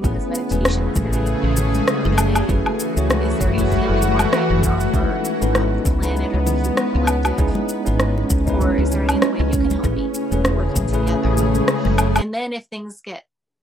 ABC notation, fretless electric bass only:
X:1
M:4/4
L:1/16
Q:"Swing 16ths" 1/4=98
K:Alyd
V:1 name="Fretless electric bass" clef=bass
A,,, z2 E,,,2 z A,,,2 z A,,,2 z2 F,,,2 z | F,,, z2 C,,2 z F,,,2 z F,,,2 z2 F,,,2 z | C,, z2 G,,,2 z C,,2 z C,,2 z2 C,,2 z | C,, z2 G,,,2 z C,,2 z C,,2 z2 C,,2 z |
A,,, z2 E,,,2 z A,,,2 z A,,,2 z2 F,,,2 z |]